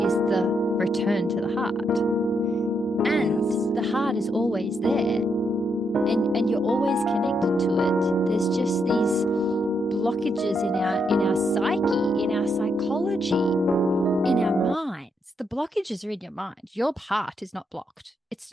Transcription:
\new Staff \with { instrumentName = "Tine electric piano" } { \time 4/4 \key bes \phrygian \tempo 4 = 81 << { r1 | r1 | r4 bes''16 aes''16 f''16 des''8 r4. r16 | r2 ees''16 f''16 ges''16 ees''8 r8. |
r2. ees''16 ges''16 f''16 des''16 | } \\ { <aes bes ees' f' bes'>4.~ <aes bes ees' f' bes'>16 r8. <aes bes ees' f' bes'>4. | <aes bes ees' f' aes'>4.~ <aes bes ees' f' aes'>16 r8. <aes bes ees' f' bes'>4. | <aes des' ees' f' ces''>4.~ <aes des' ees' f' ces''>16 r16 <ges des' ees' f' bes'>8 <ges des' ees' f' bes'>4. | <aes ces' ees' ges' bes'>4.~ <aes ces' ees' ges' bes'>16 r4 r16 <aes c' ees' ges' bes'>4 |
<aes des' ees' f' bes' ces''>4.~ <aes des' ees' f' bes' ces''>16 r16 <ges des' ees' f' bes'>8 <ges des' ees' f' aes'>4. | } >> }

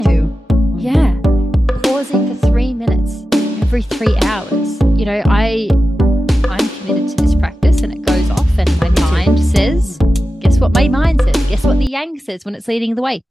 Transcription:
<<
  \new Staff \with { instrumentName = "Synth stab" } { \time 4/4 \key d \major \tempo 4 = 101 <e a cis'>16 r8 <e a cis'>8. <e a cis'>8 <g b d'>4. <g b d'>16 r16 | <fis a d'>16 r8 <fis a d'>8. <fis a d'>8 r4. <fis a d'>16 r16 | <e a cis'>16 r8 <e a cis'>8. <e a cis'>8 <g b d'>4. <g b d'>16 r16 | <fis a d'>16 r8 <fis a d'>8. <fis a d'>8 r4. <fis a d'>16 r16 |
<e a cis'>16 r8 <e a cis'>8. <e a cis'>8 <g b d'>4. <g b d'>16 r16 | }
  \new Staff \with { instrumentName = "Sub bass" } { \clef bass \time 4/4 \key d \major r1 | r1 | r1 | d,8 r16 b,,16 r8 a,,8 d,8. cis,8. d,8 |
a,,8 r16 e,,16 r8 e,8 g,,8. fis,,8. g,,8 | }
  \new DrumStaff \with { instrumentName = "Drums" } \drummode { \time 4/4 bd8. bd16 r8 bd8 bd8 bd16 ss16 sn4 | bd8. bd16 r8 sn8 bd8 sn16 <bd ss>16 sn4 | bd8. bd16 r8 bd8 bd8 <bd sn>16 ss16 sn4 | <hh bd>8. bd16 hh8 sn8 <hh bd>8 sn16 <bd ss>16 <hh sn>4 |
<hh bd>8. bd16 hh8 bd8 <hh bd>8 bd16 ss16 <hh sn>4 | }
>>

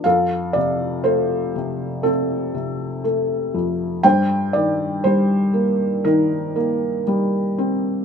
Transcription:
<<
  \new Staff \with { instrumentName = "Felt piano" } { \time 4/4 \key ees \lydian \tempo 4 = 60 << { f''8 d''8 c''4 a'4 r4 | g''8 d''8 c''4 bes'4 r4 | } \\ { a'2 c'2 | c''2 ees'2 | } >> }
  \new Staff \with { instrumentName = "Felt piano" } { \clef bass \time 4/4 \key ees \lydian f,8 c8 a8 c8 a8 c8 a8 f,8 | g,8 ees8 g8 bes8 ees8 bes8 g8 c'8 | }
>>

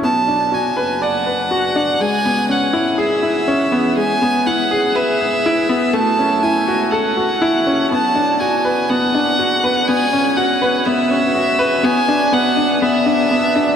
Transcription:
<<
  \new Staff \with { instrumentName = "Violin" } { \time 4/4 \key b \dorian \tempo 4 = 122 a''4 gis''4 fis''2 | gis''4 fis''4 e''2 | gis''4 fis''4 e''2 | a''4 gis''4 fis''2 |
a''4 gis''4 fis''2 | gis''4 fis''4 e''2 | gis''4 fis''4 e''2 | }
  \new Staff \with { instrumentName = "Grand piano" } { \time 4/4 \key b \dorian b8 d'8 fis'8 b'8 d''8 b'8 fis'8 d'8 | gis8 b8 cis'8 e'8 gis'8 e'8 cis'8 b8 | gis8 b8 e'8 gis'8 b'8 gis'8 e'8 b8 | a8 cis'8 e'8 fis'8 a'8 fis'8 e'8 cis'8 |
b8 d'8 fis'8 b'8 b8 d'8 fis'8 b'8 | b8 cis'8 fis'8 b'8 b8 cis'8 fis'8 b'8 | b8 d'8 b8 d'8 b8 d'8 b8 d'8 | }
  \new Staff \with { instrumentName = "Double bass section" } { \clef bass \time 4/4 \key b \dorian b,,4. fis,,2~ fis,,8 | cis,4. gis,,2 e,8~ | e,8 r4 b,,4 gis,4 fis,8~ | fis,4. cis,4 r8. e,16 fis,,16 r16 |
b,,4. fis,,2~ fis,,8 | cis,4. gis,,2 e,8~ | e,8 r4 b,,4 gis,4 fis,8 | }
>>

